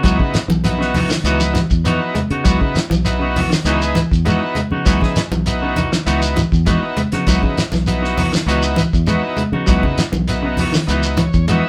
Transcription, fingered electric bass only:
0.04 C#2
0.20 C#3
0.33 muted fingered electric bass stroke
0.48 B1
1.24 C#2
1.71 E2
2.30 C#3
2.45 C#2
2.61 C#3
2.75 muted fingered electric bass stroke
2.90 B1
3.65 C#2
4.12 E2
4.72 C#3
4.86 C#2
5.02 C#3
5.16 muted fingered electric bass stroke
5.31 B1
6.06 C#2
6.52 E2
7.13 C#3
7.28 C#2
7.43 C#3
7.56 muted fingered electric bass stroke
7.72 B1
8.46 C#2
8.93 E2
9.52 C#3
9.68 C#2
9.83 C#3
9.98 muted fingered electric bass stroke
10.12 B1
10.88 C#2
11.34 E2

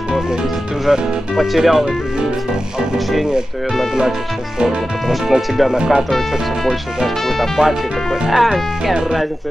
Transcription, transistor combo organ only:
0.38 B3 E4 G#4
0.97 B3 E4 G#4
1.57 B3 D4 G4
2.17 B3 D4 G4
2.48 B3 D4 G4
2.78 B3 D4 G4
2.93 B3 D4 G4
3.08 B3 D4 G4
3.99 C4 E4 A4
4.59 C4 E4 A4
5.19 C4 E4 A4
5.79 C4 E4 A4
6.39 D4 F4 A4
7.00 D4 F4 A4
7.59 D4 F4 A4
8.20 D4 F4 A4
8.80 B3 E4 G#4

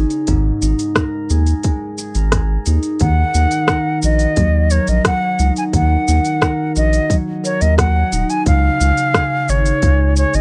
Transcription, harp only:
Already playing: C#3 D#3 G#3 C#4 D#4 G#4
0.28 G#2
0.61 D#4
0.96 A#4
1.30 G#4
1.64 G#3
1.98 G#4
2.16 A#4
2.33 G#4
2.67 D#4
3.01 D#3
3.35 D#4
3.69 A#4
4.03 F#4
4.37 F#3
4.71 A#4
5.05 F#4
5.39 D#4
5.73 D#3
6.07 D#4
6.41 A#4
6.75 F#4
7.10 F#3
7.44 A#4
7.78 F#4
8.12 D#4
8.46 C#3
8.80 C#4
9.14 G#4
9.48 D#4
9.83 G#3
10.17 G#4

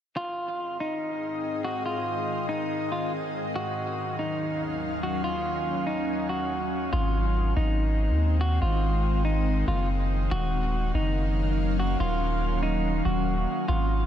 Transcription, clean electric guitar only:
0.17 F4
0.80 D#4
1.65 F#4
1.86 F4
2.49 D#4
2.92 F4
3.56 F#4
4.19 D#4
5.03 F#4
5.24 F4
5.87 D#4
6.29 F#4
6.93 F4
7.57 D#4
8.41 F#4
8.62 F4
9.25 D#4
9.68 F4
10.31 F#4
10.95 D#4
11.80 F#4
12.00 F4
12.63 D#4
13.05 F#4
13.68 F4

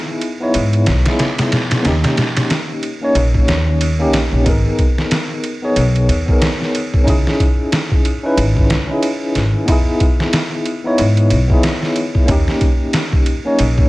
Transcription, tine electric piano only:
Already playing: B3 D#4 E4 G#4
0.40 B3 D#4 E4 C#5
1.03 B3 D#4
1.08 E4 G#4
1.83 A#3 C#4 D#4
1.88 G4
3.02 A#3 C#4 D#4 C#5
3.99 A#3 C#4 D#4 G4
4.43 B3 D#4
4.47 G#4 A#4
5.62 B3 D#4 G#4 C#5
6.26 B3 D#4 G#4
6.31 A#4
7.04 C#4 D#4 E4
7.10 G#4
8.23 C#4 D#4 E4 B4
8.88 C#4 D#4 E4
8.93 G#4
9.66 B3 D#4 E4
9.72 G#4
10.84 B3 D#4 E4 C#5
11.48 B3 D#4 E4
11.53 G#4
12.26 A#3 C#4 D#4
12.31 G4
13.44 A#3 C#4 D#4 C#5

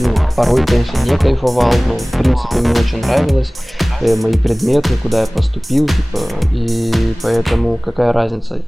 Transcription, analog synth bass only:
0.04 F1
0.16 D#2
0.43 F1
0.57 D#2
0.95 C2
1.08 F2
1.21 F2
1.60 C2
1.99 F1
2.13 F1
2.25 D#2
2.51 F1
2.65 D#2
3.03 C2
3.17 F2

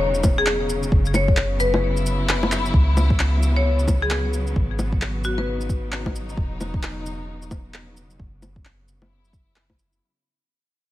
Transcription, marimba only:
Already playing: C#5
0.38 G#4
1.15 C#5
1.60 B4
3.56 C#5
4.02 G#4
5.25 F#4
5.38 B4

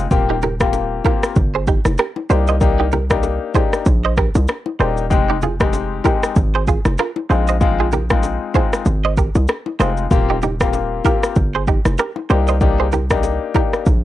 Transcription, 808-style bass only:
0.11 D#1
1.36 G1
1.85 F1
2.30 C2
3.86 A#1
4.35 C2
4.80 D#1
5.11 F1
6.36 G#1
6.85 F1
7.30 A#1
8.86 G#1
9.35 C2
9.80 F1
10.11 D#1
11.36 G1
11.85 F1
12.30 C2
13.86 A#1

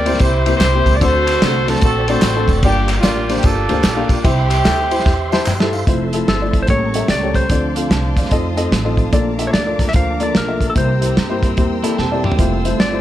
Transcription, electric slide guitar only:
6.29 A4
6.62 C5
6.70 C#5
7.10 D5
7.36 C5
9.47 C#5
9.53 D5
9.89 E5
9.96 F5
10.23 D5
10.37 A#4
10.70 A4
10.78 C5
12.80 D5

